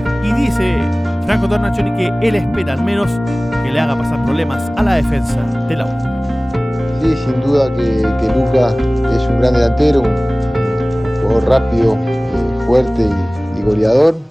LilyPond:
<<
  \new Staff \with { instrumentName = "Harp" } { \time 7/8 \key bes \major \tempo 4 = 120 bes'8 bes8 bes'8 d'8 f'8 bes8 f'8 | d'8 f'8 d'8 f'8 bes8 bes'8 d'8 | bes'8 bes8 bes'8 d'8 f'8 bes8 f'8 | c'8 f'8 c'8 f'8 c'8 a'8 c'8 |
a'8 c'8 a'8 c'8 f'8 c'8 g'8 | c'8 f'8 c'8 f'8 c'8 a'8 c'8 | a'8 c'8 a'8 c'8 f'8 c'8 g'8 | bes8 bes'8 bes8 bes'8 d'8 a'8 d'8 | }
  \new Staff \with { instrumentName = "Upright bass" } { \clef bass \time 7/8 \key bes \major bes,,4. f,4 bes,,4 | bes,,4. f,4 bes,,4 | bes,,4. f,4 bes,,4 | bes,,4. c,4 bes,,4 |
bes,,4. c,4 bes,,4 | bes,,4. c,4 bes,,4 | bes,,4. c,4 bes,,4 | bes,,4. f,4 bes,,4 | }
>>